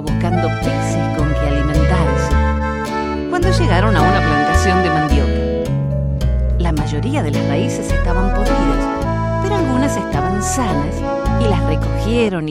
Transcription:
0.07 A1 A2
0.31 F#5
0.35 E5 G5
0.62 A1 E3 A3 C#4 E4 E5 G5
0.90 C#4 E4 E5 G5
1.18 B1 E2 C#5 E5
1.48 C#5 E5
1.74 C#2 E3 A3 C#4 E4 C#5
1.78 E5
2.05 A4 C5
2.31 D2 D3 A4 C5
2.59 A4 C5
2.85 D3 A3 D4 F#4 A4
3.42 A1 A2 C#5
3.56 B4
3.85 C#5
3.98 D3 A3 D4 F#4 D5
4.54 E2
5.09 D2 E3 G#3 B3 E4
5.65 C#2 F#2
6.21 B1 G#2
6.77 A1 A2
7.33 E3 A3 C#4 E4
7.89 E1 E2 C#5
8.06 B4
8.18 B3
8.33 C#5
8.45 E3 A3 C#4 E4 A4
8.73 C#4 E4
9.01 A1 A2 E4
9.57 E3 A3 C#4 E4
10.12 E1 E2 F#4
10.68 E3 A3 C#4 E4
10.97 C#4 E4
11.25 A1 A2
11.81 E3 A3 C#4 E4

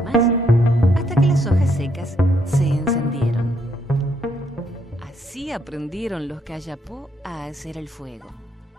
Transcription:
0.14 A#3
0.48 A#2
0.82 F#2
1.17 C#3
1.51 F#2
2.19 F#2
2.53 C#3
2.87 A#3
3.21 A#2
3.90 C#3
4.23 A#3
4.58 F3
4.92 F#2
5.60 A#3
5.94 A#2
6.28 F#2
6.62 C#3

